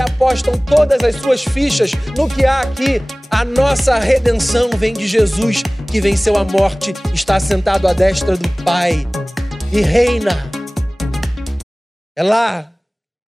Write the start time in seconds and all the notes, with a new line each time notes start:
Already playing: B1
0.07 finger snap, kick, snare, closed hi-hat, shaker
0.30 C#2 C#4, snare, closed hi-hat
0.44 C#2 G#4, snare, closed hi-hat, shaker
0.53 kick, closed hi-hat, shaker
0.67 C#4, snare, high tom
0.77 C#2 G#3 C#4 C#5, closed hi-hat
0.91 snare, shaker
1.00 finger snap, kick, snare, closed hi-hat, shaker
1.14 C#4, closed hi-hat, low conga
1.23 G#3 C#4 G#4 C#5, closed hi-hat, shaker
1.37 snare, shaker
1.47 C#4, kick, closed hi-hat, shaker
1.60 B1
1.70 G#3 C#4 C#5, closed hi-hat, high tom, shaker
1.84 shaker
1.93 C#4, finger snap, kick, snare, closed hi-hat, shaker
2.07 G#4, low conga
2.16 C#2, closed hi-hat, open hi-hat
2.30 G#1 C#4, closed hi-hat, shaker
2.39 C#2, kick, closed hi-hat, shaker
2.53 snare
2.63 C#2 G#3 C#4 C#5, snare, closed hi-hat
2.77 C#4, shaker
2.86 G#4, finger snap, kick, snare, closed hi-hat, shaker
3.00 low conga
3.09 C#4, closed hi-hat, shaker
3.23 closed hi-hat, shaker
3.33 kick, closed hi-hat, shaker
3.56 B1 C#4, closed hi-hat, high tom, shaker
3.70 G#4, low conga, shaker
3.79 finger snap, kick, snare, closed hi-hat, shaker
3.93 C#4
4.02 C#2, snare, closed hi-hat
4.16 C#2, snare, closed hi-hat, shaker
4.25 kick, closed hi-hat, shaker
4.39 C#4, snare, high tom
4.49 C#2 G#3 C#4 G#4 C#5, closed hi-hat, shaker
4.63 snare, shaker
4.72 C#4, finger snap, kick, snare, closed hi-hat, shaker
4.86 closed hi-hat, low conga
4.95 G#3 C#4 C#5, snare, closed hi-hat, shaker
5.09 snare, closed hi-hat, shaker
5.18 C#4, kick, closed hi-hat, shaker
5.32 B1 G#4
5.42 G#3 C#4 C#5, closed hi-hat, high tom, shaker
5.56 C#4, shaker
5.65 finger snap, kick, snare, closed hi-hat, shaker
5.79 low conga
5.88 C#2, closed hi-hat, open hi-hat
6.02 G#1 C#4, closed hi-hat, shaker
6.12 C#2 C#4, kick, closed hi-hat, shaker
6.25 G#4, snare
6.35 C#2 G#3 C#4 C#5, snare, closed hi-hat
6.49 C#4, shaker
6.58 finger snap, kick, snare, closed hi-hat, shaker
6.72 low conga
6.81 G#3 C#4 C#5, snare, closed hi-hat, shaker
6.95 C#4, closed hi-hat, shaker
7.05 G#4, kick, closed hi-hat, shaker
7.28 B1 C#4, closed hi-hat, high tom, shaker
7.42 low conga, shaker
7.51 finger snap, kick, snare, closed hi-hat, shaker
7.74 C#2 C#4, snare, closed hi-hat
7.88 C#2 G#4, snare, closed hi-hat, shaker
7.98 kick, closed hi-hat, shaker
8.11 C#4, snare, high tom
8.21 C#2 G#3 C#4 C#5, closed hi-hat
8.35 snare, shaker
8.44 finger snap, kick, snare, closed hi-hat, shaker
8.58 C#4, closed hi-hat, low conga
8.67 G#3 C#4 G#4 C#5, closed hi-hat, shaker
8.81 snare, shaker
8.90 C#4, kick, closed hi-hat, shaker
9.04 B1
9.14 G#3 C#4 C#5, closed hi-hat, high tom, shaker
9.28 shaker
9.37 C#4, finger snap, kick, snare, closed hi-hat, shaker
9.51 G#4, low conga
9.60 C#2, closed hi-hat, open hi-hat
9.74 G#1 C#4, closed hi-hat, shaker
9.84 C#2, kick, closed hi-hat, shaker
9.98 snare
10.06 C#2 G#3 C#4 C#5, snare, closed hi-hat
10.21 C#4, shaker
10.30 G#4, finger snap, kick, snare, closed hi-hat, shaker
10.44 low conga
10.53 G#3 C#4 C#5, snare, closed hi-hat, shaker
10.67 closed hi-hat, shaker
10.76 kick, closed hi-hat, shaker
11.00 B1 C#4, closed hi-hat, high tom, shaker
11.14 G#4, low conga, shaker
11.23 finger snap, kick, snare, closed hi-hat, shaker
11.37 C#4
11.46 C#2, snare, closed hi-hat
11.60 snare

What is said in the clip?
apostam todas as suas fichas no que há aqui. A nossa redenção vem de Jesus, que venceu a morte, está sentado à destra do Pai e reina. É lá